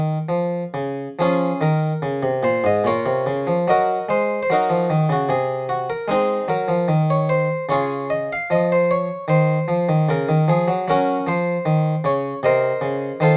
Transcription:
Already playing: D#3 F4 A#4
0.29 F3
0.74 C#3
1.19 F3 C#4 F4 G#4
1.61 D#3 A#4
2.02 C#3
2.23 C3
2.43 A#2 C5
2.64 G#2 D#5
2.84 A#2 F4 A#4 C#5
3.06 C3
3.26 C#3
3.47 F3
3.68 F#3 F#4 A#4 D#5
4.09 G#3 C5
4.43 C5
4.50 F#3 D#4 F#4 A#4
4.70 F3
4.90 D#3
5.09 C#3 F#4
5.29 C3 G#4
5.69 F#4
5.90 A#4
6.08 G#3 C4 D#4 G#4
6.48 F#3 A#4
6.68 F3
6.88 D#3
7.10 C#5
7.29 C5
7.69 C#3 F4 G#4 C#5
8.10 D#5
8.33 F5
8.50 F3 D#5
8.72 C5
8.91 C#5
9.28 D#3 C5
9.68 F3
9.89 D#3
10.09 C#3 A#4
10.29 D#3
10.48 F3 G#4
10.68 F#3
10.88 F#3 C#4 F#4 A#4
11.27 F3 C5
11.66 D#3
12.04 C#3 C#5
12.43 C3 A#4 C5 D#5
12.81 C#3
13.20 D#3 F4 A4 C5

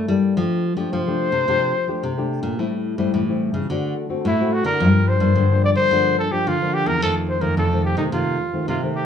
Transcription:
Already playing: G2
0.08 G3 A#3 E4 A4
0.37 F3 A3 D4 G4
0.76 F3 A3 D4 G4
0.92 C3 F3 C5
1.07 A3 D4 G4
1.32 C3
1.48 C3 F3 A3 D4 G4
1.88 A3 D4 G4
2.03 C3
2.18 A3 D4 G4
2.43 A#2
2.59 A2 G3 C4 E4
2.98 A2 G3 C4 E4
3.14 A2 E3
3.29 G3 C4 E4
3.54 C#3
3.70 D3 A3 C4 F#4
4.09 A3 C4 F#4
4.25 A2 E4
4.40 A3 C4 F#4
4.53 F#4
4.64 D3 A#4
4.80 G2 F3 A#3 D4
5.08 C5
5.20 G2 F3 A#3 D4
5.35 G2 D3
5.51 F3 A#3 D4
5.65 D5
5.75 D3 C5
5.91 G2 D3 F3 A#3 D4
6.19 A4
6.31 F3 A#3 D4 G4
6.47 D3 F4
6.62 F3 A#3 D4
6.74 G4
6.86 E2 A#4
7.02 F2 D#3 A3 C4 A4
7.29 C5
7.41 F2 D#3 A3 C4 A#4
7.57 F2 C3 A4
7.73 D#3 A3 C4
7.85 G4
7.97 C3 D#3 A3 C4 D#4
8.12 F2 C3 D#3 A3 C4 F4
8.53 D#3 A3 C4
8.68 C3 F4
8.83 D#3 A3 C4
8.96 G4

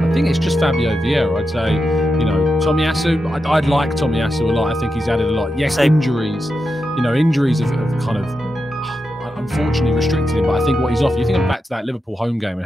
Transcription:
Already playing: E2 A#3 C#4 E4 C#5 E5 G#5 C#6
0.11 G#4
0.27 C#5
0.42 A#4
0.57 G#5
0.73 C#6
0.90 G#5
1.06 A#4
1.21 C#5
1.36 G#4
1.51 A#3
1.66 D#2
1.82 A#3
1.98 G4
2.14 D#5
2.30 A#4
2.46 G5
2.62 D#6
2.78 G5
2.95 E2
3.11 G#3
3.28 G#4
3.45 C#5
3.63 D#2
3.79 A#3
3.98 G4
4.14 D#5
4.32 A#4
4.49 G5
4.66 D#6
4.83 G5
5.00 A#4
5.17 D#5
5.34 G4
5.52 A#3
5.67 G#1 G#2
5.85 D#3
6.00 B3
6.17 G#4
6.33 D#5
6.50 B4
6.66 G#5
6.83 D#6
6.98 G#5
7.14 B4
7.30 G#4
7.47 D#3
7.61 B1 B2
7.78 G#3
7.93 B3
8.08 G#4
8.23 D#5
8.39 B4
8.55 G#5
8.71 D#6
8.88 G#5
9.04 B4
9.20 G#4
9.36 G#3
9.50 D#1 D#2
9.67 A#2
9.81 A#3
9.97 F#4
10.13 D#5
10.28 A#4
10.44 F#5
10.59 D#6
10.74 F#5
10.88 A#4
11.05 F#4
11.20 A#2
11.33 F#1 F#2
11.49 F#3

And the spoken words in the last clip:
I think it's just Fabio Vieira. I'd say, you know, Tomiyasu. I'd, I'd like Tomiyasu a lot. I think he's added a lot. Yes, Same. injuries. You know, injuries have, have kind of unfortunately restricted him. But I think what he's offered, You think back to that Liverpool home game and